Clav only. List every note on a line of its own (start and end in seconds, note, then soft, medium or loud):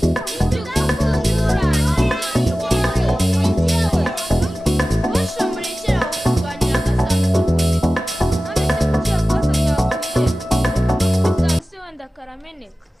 0.02 0.19 G#3 medium
0.02 0.19 B3 medium
0.02 0.19 D4 medium
0.02 0.19 E4 medium
0.02 0.20 F#4 medium
0.40 0.49 G#3 medium
0.40 0.49 B3 medium
0.40 0.49 D4 medium
0.40 0.49 E4 medium
0.40 0.50 F#4 medium
0.76 1.10 A3 medium
0.76 1.10 B3 medium
0.76 1.10 D4 medium
0.76 1.10 E4 medium
0.76 1.10 F#4 loud
1.13 1.22 A3 medium
1.13 1.22 B3 medium
1.13 1.23 D4 medium
1.13 1.23 E4 medium
1.13 1.23 F#4 medium
1.48 1.95 A3 medium
1.48 1.95 B3 medium
1.48 1.95 D4 medium
1.48 1.95 E4 medium
1.48 1.95 F#4 medium
1.97 2.14 A3 medium
1.97 2.14 B3 medium
1.97 2.14 C#4 medium
1.97 2.14 D4 medium
1.97 2.15 F#4 medium
2.35 2.44 A3 medium
2.35 2.44 B3 medium
2.35 2.44 C#4 medium
2.35 2.44 D4 medium
2.35 2.45 F#4 loud
2.70 3.05 A3 medium
2.70 3.05 B3 medium
2.70 3.05 C#4 medium
2.70 3.05 D4 medium
2.70 3.05 F#4 medium
3.08 3.17 A3 medium
3.08 3.18 B3 medium
3.08 3.18 C#4 medium
3.08 3.18 D4 medium
3.08 3.18 F#4 medium
3.44 3.90 G#3 medium
3.44 3.90 B3 medium
3.44 3.90 D4 medium
3.44 3.90 E4 medium
3.44 3.90 F#4 medium
3.92 4.09 G#3 medium
3.92 4.09 B3 medium
3.92 4.10 D4 medium
3.92 4.10 E4 medium
3.92 4.10 F#4 medium
4.30 4.39 G#3 medium
4.30 4.40 B3 medium
4.30 4.40 D4 medium
4.30 4.40 E4 medium
4.30 4.40 F#4 loud
4.66 5.00 A3 medium
4.66 5.00 B3 medium
4.66 5.00 D4 medium
4.66 5.01 E4 medium
4.66 5.01 F#4 loud
5.03 5.13 A3 medium
5.03 5.13 B3 medium
5.03 5.13 D4 medium
5.03 5.13 E4 medium
5.03 5.13 F#4 medium
5.39 5.85 A3 medium
5.39 5.85 B3 medium
5.39 5.85 D4 medium
5.39 5.85 E4 medium
5.39 5.86 F#4 medium
5.88 6.05 A3 medium
5.88 6.05 B3 medium
5.88 6.05 C#4 medium
5.88 6.05 D4 medium
5.88 6.05 F#4 medium
6.25 6.34 A3 medium
6.25 6.35 B3 medium
6.25 6.35 C#4 medium
6.25 6.35 D4 medium
6.25 6.35 F#4 loud
6.61 6.95 A3 medium
6.61 6.95 B3 medium
6.61 6.96 C#4 medium
6.61 6.96 D4 medium
6.61 6.96 F#4 medium
6.98 7.08 A3 medium
6.98 7.08 B3 medium
6.98 7.08 C#4 medium
6.98 7.08 D4 medium
6.98 7.08 F#4 medium
7.34 7.80 G#3 medium
7.34 7.80 B3 medium
7.34 7.80 D4 medium
7.34 7.80 E4 medium
7.34 7.81 F#4 medium
7.83 8.00 G#3 medium
7.83 8.00 B3 medium
7.83 8.00 D4 medium
7.83 8.00 E4 medium
7.83 8.00 F#4 medium
8.20 8.30 G#3 medium
8.20 8.30 B3 medium
8.20 8.30 D4 medium
8.20 8.30 E4 medium
8.20 8.30 F#4 loud
8.56 8.91 A3 medium
8.56 8.91 B3 medium
8.56 8.91 D4 medium
8.56 8.91 E4 medium
8.56 8.91 F#4 medium
8.93 9.03 A3 medium
8.93 9.03 B3 medium
8.93 9.03 D4 medium
8.93 9.03 E4 medium
8.93 9.03 F#4 medium
9.29 9.75 A3 medium
9.29 9.75 B3 medium
9.29 9.76 D4 medium
9.29 9.76 E4 medium
9.29 9.76 F#4 medium
9.78 9.95 A3 medium
9.78 9.95 B3 medium
9.78 9.95 C#4 medium
9.78 9.95 D4 medium
9.78 9.95 F#4 medium
10.15 10.25 A3 medium
10.15 10.25 B3 medium
10.15 10.25 C#4 medium
10.15 10.25 D4 medium
10.15 10.25 F#4 medium
10.51 10.85 A3 medium
10.51 10.86 B3 medium
10.51 10.86 C#4 medium
10.51 10.86 D4 medium
10.51 10.86 F#4 loud
10.89 10.98 A3 medium
10.89 10.98 B3 medium
10.89 10.98 C#4 medium
10.89 10.98 D4 medium
10.89 10.98 F#4 medium
11.24 11.59 G#3 medium
11.24 11.59 B3 medium
11.24 11.59 D4 medium
11.24 11.59 E4 medium
11.24 11.59 F#4 medium